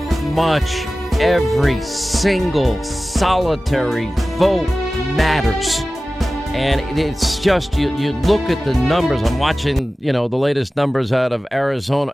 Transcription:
Already playing: grand piano D3 A3 D4 F#4 A4, string section D3 F#3 A3 F#4, violin section B4 B5
0.10 analog synth bass D2, grand piano A3 D4 F#4 B4, violin section E4, kick, snare, clap, closed hi-hat
0.36 analog synth bass D2, violin section F#4, closed hi-hat, floor tom
0.61 analog synth bass D2, grand piano A3 D4 F#4 B4, kick, closed hi-hat
0.87 analog synth bass C#2, clap, closed hi-hat, floor tom
1.12 analog synth bass D2, grand piano A3 D4 F#4 B4, violin section A4, kick, snare, clap, closed hi-hat
1.38 analog synth bass D2, closed hi-hat, floor tom
1.63 analog synth bass G1, grand piano G2 A#3 D4 G4 A4, string section G3 A#3 G4, violin section E4 A#4 A#5, kick, closed hi-hat
1.71 grand piano A#4
1.88 violin section D4, closed hi-hat
2.00 analog synth bass G1
2.14 analog synth bass G1, grand piano A#3 D4 G4 A#4, kick, snare, clap, closed hi-hat
2.38 analog synth bass G1, closed hi-hat, floor tom
2.64 analog synth bass G1, grand piano A#3 D4 G4 A#4, kick, closed hi-hat
2.89 analog synth bass F#1, clap, closed hi-hat, floor tom
3.14 analog synth bass G1, grand piano A#3 D4 G4 A#4, violin section D5 D6, kick, snare, clap, closed hi-hat
3.29 floor tom
3.40 analog synth bass G1, closed hi-hat, floor tom
3.66 analog synth bass B1, grand piano B2 B3 D4 F#4 B4, string section F#3 B3 F#4, violin section D4 B4 B5, kick, closed hi-hat
3.91 closed hi-hat
4.04 analog synth bass B1
4.16 analog synth bass B1, grand piano B3 D4 F#4 B4, violin section E4, kick, snare, clap, closed hi-hat
4.41 analog synth bass B1, closed hi-hat, floor tom
4.68 analog synth bass B1, grand piano B3 D4 F#4 A4, violin section F#4, kick, closed hi-hat
4.92 analog synth bass A1, violin section A4 A5, clap, closed hi-hat, floor tom
5.18 analog synth bass B1, grand piano B3 D4 F#4 A4, violin section G4, kick, snare, clap, closed hi-hat
5.44 analog synth bass G1, grand piano G2 B3 D4 G4 A4, string section A3 B3 G4, violin section G4 G5, kick, closed hi-hat, floor tom
5.69 violin section E4, closed hi-hat
5.94 violin section D4, closed hi-hat
6.07 analog synth bass G1
6.20 analog synth bass G1, grand piano B3 D4 G4 B4, kick, snare, clap, closed hi-hat
6.45 analog synth bass G1, closed hi-hat, floor tom
6.70 analog synth bass G1, grand piano B3 D4 G4 A4, kick, closed hi-hat
6.97 analog synth bass G1, clap, closed hi-hat, floor tom
7.21 analog synth bass G1, grand piano B3 D4 G4 A4, kick, snare, clap, closed hi-hat
7.48 analog synth bass G1, closed hi-hat, floor tom
7.73 analog synth bass D2, string section D3 F#3 F#4, grand piano D3 A3 D4 F#4 A4, violin section D4 A4 A5, kick, closed hi-hat
7.97 closed hi-hat
8.12 analog synth bass D2
8.23 analog synth bass D2, grand piano A3 D4 F#4 B4, violin section E4, kick, snare, clap, closed hi-hat
8.49 analog synth bass D2, closed hi-hat, floor tom
8.62 violin section D4
8.74 analog synth bass D2, grand piano A3 D4 F#4 A4, violin section F#4, kick, closed hi-hat
9.00 analog synth bass C#2, violin section E4, clap, closed hi-hat, floor tom
9.24 analog synth bass D2, grand piano A3 D4 F#4 B4, violin section B4 B5, kick, snare, clap, closed hi-hat
9.38 floor tom
9.51 analog synth bass D2, closed hi-hat, floor tom
9.75 string section A#3 G4, grand piano A#3

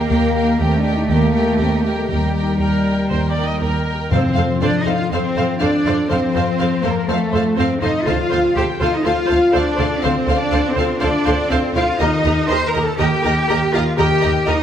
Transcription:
Already playing: harp G3 D#4 G4 D#5, cello section A#3
0.09 double bass section D#2, harp D#3, french horn section A#3, viola section G4, violin section A#4 G5
0.35 viola section G4, violin section A#4 G5
0.43 harp D#4
0.59 double bass section D#2, cello section A3, french horn section C4, harp G4, viola section G4, violin section A#4 G5
0.76 french horn section D4, harp D#5
0.83 viola section G4, violin section A#4 G5
0.92 french horn section D#4, harp G4
1.08 double bass section D#2, harp D#3, french horn section A#3, viola section G4, violin section A#4 G5
1.34 viola section G4, violin section A#4 G5
1.41 harp D#4
1.58 double bass section D#2, french horn section C4, harp G4, viola section G4, violin section A#4 G5
1.75 french horn section A#3, harp D#5
1.84 viola section G4, violin section A#4 G5
1.91 french horn section A3, harp G4
2.07 double bass section D#2, harp D#3, french horn section G3, cello section G3, viola section G4, violin section A#4 G5
2.25 harp A#3
2.35 viola section G4, violin section A#4 G5
2.42 harp D#4
2.59 double bass section D#2, harp G4, violin section A#4 G5, viola section A#4
2.77 harp D#5
2.84 violin section A#4 G5
2.93 harp G4
3.09 double bass section D#2, harp D#3, violin section A#4 G5, viola section C5
3.25 harp A#3, viola section D5
3.37 violin section A#4 G5
3.43 harp D#4, viola section D#5
3.60 double bass section D#2, harp G4, viola section A#4, violin section A#4 G5
3.76 harp D#5
3.86 violin section A#4 G5
3.94 harp G4
4.11 timpani F2, double bass section F2, harp F3, french horn section C4, cello section C4, viola section A4 C5, violin section C5 F5
4.35 double bass section F2, harp F4, viola section A4 C5, violin section F5
4.60 double bass section F2, french horn section D4, cello section D4, viola section A4 C5, harp C5, violin section D5 F5
4.78 french horn section D#4, cello section D#4, violin section D#5
4.86 double bass section F2, harp A4, viola section A4 C5, violin section F5
4.94 french horn section F4, cello section F4, violin section F5
5.11 double bass section F2, harp C4, french horn section C4, cello section C4, viola section A4 C5, violin section C5 F5
5.35 double bass section F2, harp F4, viola section A4 C5, violin section F5
5.60 double bass section F2, french horn section D4, cello section D4, viola section A4 C5, harp C5, violin section D5 F5
5.85 double bass section F2, harp A4, viola section A4 C5, violin section F5
6.09 double bass section F2, harp F3, french horn section C4, cello section C4, viola section A4 C5, violin section C5 F5
6.34 double bass section F2, harp F4, viola section A4 C5, violin section F5
6.59 double bass section F2, viola section A4 C5, harp C5, violin section F5
6.81 double bass section F2, french horn section A#3, cello section A#3, harp A4, viola section A4 C5, violin section A#4 F5
7.05 double bass section F2, french horn section A3, cello section A3, harp C4, viola section A4 C5
7.09 violin section A4 F5
7.33 double bass section F2, harp F4, viola section A4 C5, violin section F5
7.57 double bass section F2, cello section C4, french horn section C4, viola section A4 C5, violin section C5 F5, harp C5
7.81 double bass section F2, french horn section D#4, cello section D#4, harp A4, viola section A4 C5, violin section D#5 F5
8.06 double bass section D2, harp D3, french horn section F4, cello section F4, viola section A4 C5, violin section F5
8.30 double bass section D2, harp C4, viola section A4 C5, violin section F5
8.55 double bass section D2, cello section G4, french horn section G4, viola section A4 C5, harp A4, violin section F5 G5
8.79 double bass section D2, cello section F4, french horn section F4, harp F4, viola section A4 C5, violin section F5
8.84 violin section F5
8.92 cello section D#4, french horn section D#4, violin section D#5
9.04 double bass section D2, harp A3, cello section F4, french horn section F4, viola section A4 C5, violin section F5
9.28 double bass section D2, harp C4, viola section A4 C5, violin section F5
9.52 double bass section D2, cello section D4, french horn section D4, viola section A4 C5, harp A4, violin section D5 F5
9.77 double bass section D2, harp F4, viola section A4 C5, violin section F5
10.03 double bass section D2, harp D3, french horn section C4, cello section C4, viola section A4 C5, violin section C5 F5
10.27 double bass section D2, harp C4, viola section A4 C5, violin section F5
10.36 cello section D4, french horn section D4, violin section D5
10.52 double bass section D2, viola section A4 C5, harp A4, violin section F5
10.68 cello section C4, french horn section C4, violin section C5
10.76 double bass section D2, harp F4, viola section A4 C5, violin section F5
11.01 double bass section D2, harp A3, cello section D4, french horn section D4, viola section A4 C5, violin section D5 F5
11.26 double bass section D2, harp C4, viola section A4 C5, violin section F5
11.51 double bass section D2, cello section C4, french horn section C4, viola section A4 C5, harp A4, violin section C5 F5
11.75 double bass section D2, cello section F4, harp F4, french horn section F4, viola section A4 C5, violin section F5
12.00 double bass section D#2, harp D#3, cello section D#4, french horn section D#4, viola section G4 A#4, violin section D#5 A#5
12.25 double bass section D#2, harp D#4, viola section G4 A#4, violin section D#5 A#5
12.48 double bass section D#2, viola section G4 A#4, harp A#4, cello section C5, french horn section C5, violin section D#5 A#5 C6
12.63 french horn section A#4, cello section A#4, violin section A#5
12.74 double bass section D#2, harp G4, viola section G4 A#4, violin section D#5 A#5
12.81 french horn section A4, cello section A4, violin section A5
12.99 double bass section D#2, harp A#3, french horn section G4, cello section G4, viola section G4 A#4, violin section D#5 G5 A#5
13.24 double bass section D#2, harp D#4, viola section G4 A#4, violin section D#5 A#5
13.49 double bass section D#2, viola section G4 A#4, harp A#4, violin section D#5 A#5
13.73 double bass section D#2, french horn section F4, cello section F4, viola section G4 A#4, harp G4, violin section D#5 F5 A#5
13.96 double bass section D#2, harp D#3, french horn section G4, viola section G4 A#4, cello section G4, violin section D#5 G5 A#5
14.22 double bass section D#2, harp D#4, viola section G4 A#4, violin section D#5 A#5
14.46 double bass section D#2, french horn section D#4, cello section D#4, viola section G4 A#4, harp A#4, violin section D#5 A#5

